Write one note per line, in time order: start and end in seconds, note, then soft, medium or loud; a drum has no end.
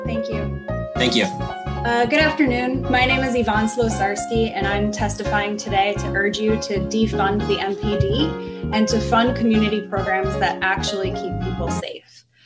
0.00 0.31 G#3 medium
0.00 0.32 F4 medium
0.00 0.32 F#4 medium
0.00 0.16 C5 medium
0.00 0.33 C#5 loud
0.05 0.13 D#2 medium
0.15 0.65 C#5 medium
0.31 0.40 D#2 medium
0.31 0.90 G#3 medium
0.31 0.44 F4 medium
0.31 0.90 F4 medium
0.31 0.44 F#4 medium
0.31 0.91 F#4 medium
0.31 0.44 G#4 medium
0.31 0.44 C#5 medium
0.31 0.91 C#5 medium
0.43 0.55 C#2 loud
0.68 0.81 A#1 medium
0.68 0.96 D#5 loud
0.96 1.08 D#2 loud
0.96 1.70 G#3 medium
0.96 1.13 F4 medium
0.96 1.70 F4 medium
0.96 1.13 F#4 medium
0.96 1.70 F#4 medium
0.96 1.14 G#4 medium
0.96 1.14 C#5 loud
0.96 1.70 C#5 medium
0.96 1.21 F5 loud
1.22 1.50 G#5 loud
1.39 1.47 A#1 medium
1.39 1.51 F4 medium
1.39 1.51 F#4 medium
1.39 1.51 G#4 medium
1.39 1.52 C#5 medium
1.49 1.74 F#5 loud
1.49 muted fretless electric bass stroke soft
1.66 1.86 C#2 medium
1.66 1.78 F4 medium
1.66 1.78 F#4 medium
1.66 1.78 G#4 medium
1.66 1.78 C#5 medium
1.76 2.37 G#3 medium
1.76 2.38 F4 medium
1.76 2.38 F#4 medium
1.76 2.38 C#5 medium
1.76 2.26 G#5 medium
2.04 muted fretless electric bass stroke soft
2.19 2.27 D#2 medium
2.19 2.32 F4 medium
2.19 2.32 F#4 medium
2.19 2.32 G#4 medium
2.19 2.32 C#5 medium
2.46 2.54 C#2 medium
2.46 3.05 G#3 medium
2.46 3.05 F4 medium
2.46 3.05 F#4 medium
2.46 3.05 C#5 loud
2.74 2.81 A#1 medium
2.83 2.96 F#1 medium
2.83 3.01 F4 medium
2.83 3.01 F#4 medium
2.83 3.01 G#4 medium
2.83 3.01 C#5 medium
3.00 3.08 G#1 medium
3.10 3.23 C#2 loud
3.10 3.84 G#3 medium
3.10 3.28 C#4 loud
3.10 3.84 C#4 medium
3.10 3.28 F4 medium
3.10 3.84 F4 medium
3.10 3.28 C5 loud
3.10 3.85 C5 medium
3.10 3.54 F5 loud
3.52 3.62 C2 medium
3.52 3.66 C#4 medium
3.52 3.66 F4 medium
3.52 3.66 C5 medium
3.52 3.91 G#5 loud
3.65 muted fretless electric bass stroke soft
3.81 4.01 C2 medium
3.90 4.52 G#3 medium
3.90 4.08 C#4 medium
3.90 4.52 C#4 medium
3.90 4.08 F4 medium
3.90 4.52 F4 medium
3.90 4.08 C5 medium
3.90 4.52 C5 medium
3.90 4.15 F#5 medium
4.17 4.73 F5 loud
4.17 muted fretless electric bass stroke soft
4.35 4.42 C#2 medium
4.60 4.69 C#2 medium
4.60 5.19 G#3 medium
4.60 4.73 C#4 medium
4.60 5.19 C#4 medium
4.60 4.73 F4 medium
4.60 5.19 F4 medium
4.60 4.73 C5 medium
4.60 5.20 C5 medium
4.70 4.84 C2 medium
4.70 5.26 D#5 medium
4.98 5.10 G#1 medium
5.24 5.37 C#2 loud
5.24 5.98 G#3 medium
5.24 5.42 C#4 medium
5.24 5.98 C#4 medium
5.24 5.42 F4 medium
5.24 5.98 F4 medium
5.24 5.42 C5 loud
5.24 7.08 C#5 medium
5.24 5.99 C#5 medium
5.67 5.76 A#1 medium
5.67 5.80 C#4 medium
5.67 5.80 F4 medium
5.67 5.80 C5 medium
5.95 6.15 C2 medium
5.95 6.07 C#4 medium
5.95 6.07 F4 medium
5.95 6.07 C5 medium
6.05 6.66 G#3 medium
6.05 6.66 C#4 medium
6.05 6.66 F4 medium
6.05 6.67 C#5 loud
6.33 muted fretless electric bass stroke soft
6.48 6.56 D#2 medium
6.48 6.60 C#4 medium
6.48 6.60 F4 medium
6.48 6.60 C5 medium
6.75 6.83 C#2 medium
6.75 7.12 G#3 medium
6.75 7.11 C#4 medium
6.75 7.11 F4 medium
6.75 7.13 C#5 loud
7.02 7.10 C2 medium
7.12 7.24 D#2 loud
7.12 8.10 F#3 medium
7.12 8.10 C#4 medium
7.12 7.30 C#4 medium
7.12 7.30 F4 medium
7.12 8.11 F4 medium
7.12 7.30 F#4 medium
7.12 7.30 G#4 medium
7.12 8.11 G#4 loud
7.29 7.37 A#1 medium
7.39 7.51 D#2 loud
7.39 7.56 C#4 medium
7.39 7.56 F4 medium
7.39 7.56 F#4 medium
7.39 7.57 G#4 loud
7.82 7.90 C#2 loud
7.82 7.94 C#4 medium
7.82 7.94 F4 medium
7.82 7.94 F#4 medium
7.82 7.94 G#4 medium
7.92 8.12 C#5 loud
8.09 8.29 C#2 medium
8.09 8.19 C5 medium
8.19 8.80 F#3 medium
8.19 8.37 C#4 medium
8.19 8.81 C#4 medium
8.19 8.37 F4 medium
8.19 8.81 F4 medium
8.19 8.37 F#4 medium
8.19 8.37 G#4 medium
8.19 8.81 G#4 medium
8.19 8.74 A#4 medium
8.47 muted fretless electric bass stroke soft
8.63 8.70 D#2 medium
8.72 9.28 C5 loud
8.89 8.97 D#2 medium
8.89 9.47 F#3 medium
8.89 9.48 C#4 medium
8.89 9.01 C#4 medium
8.89 9.01 F4 medium
8.89 9.48 F4 medium
8.89 9.02 F#4 medium
8.89 9.02 G#4 medium
8.89 9.48 G#4 medium
9.00 9.12 C#2 medium
9.26 9.39 A#1 loud
9.26 9.76 C#5 loud
9.53 9.65 D#2 loud
9.53 10.27 F#3 medium
9.53 9.71 C#4 medium
9.53 10.27 C#4 medium
9.53 9.71 F4 medium
9.53 10.27 F4 medium
9.53 9.71 F#4 medium
9.53 9.71 G#4 loud
9.53 10.27 G#4 medium
9.96 10.04 A#1 medium
9.96 10.08 C#4 medium
9.96 10.08 F4 medium
9.96 10.09 F#4 medium
9.96 10.09 G#4 medium
10.06 10.34 D#5 loud
10.23 10.43 C#2 medium
10.23 10.35 C#4 medium
10.23 10.35 F4 medium
10.23 10.35 F#4 medium
10.23 10.35 G#4 medium
10.33 10.94 F#3 medium
10.33 10.95 C#4 medium
10.33 10.95 F4 medium
10.33 10.95 G#4 medium
10.33 11.10 C#5 medium
10.61 muted fretless electric bass stroke soft
10.76 10.85 D#2 medium
10.76 10.89 C#4 medium
10.76 10.89 F4 medium
10.76 10.89 F#4 medium
10.76 10.89 G#4 medium
10.87 11.15 D#5 medium
11.03 11.12 A#1 medium
11.03 11.62 F#3 medium
11.03 11.62 C#4 medium
11.03 11.62 F4 medium
11.03 11.09 G4 medium
11.11 11.66 G#4 loud
11.11 11.69 F5 medium
11.31 11.38 G#1 medium
11.40 11.53 A#1 medium
11.40 11.58 C#4 medium
11.40 11.58 F4 medium
11.40 11.58 F#4 medium
11.40 11.58 G#4 medium
11.58 11.65 C2 medium
11.67 11.80 F2 loud
11.67 11.82 D#3 medium
11.67 11.82 F3 medium
11.67 11.82 G#3 medium
11.67 11.82 C4 medium
11.67 11.82 D#4 medium
11.67 11.82 F4 medium
11.67 11.82 G#4 loud
11.67 11.82 G#5 medium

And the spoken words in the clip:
Thank you. Thank you. Uh, good afternoon. My name is Yvonne Slosarski, and I'm testifying today to urge you to defund the MPD and to fund community programs that actually keep people safe.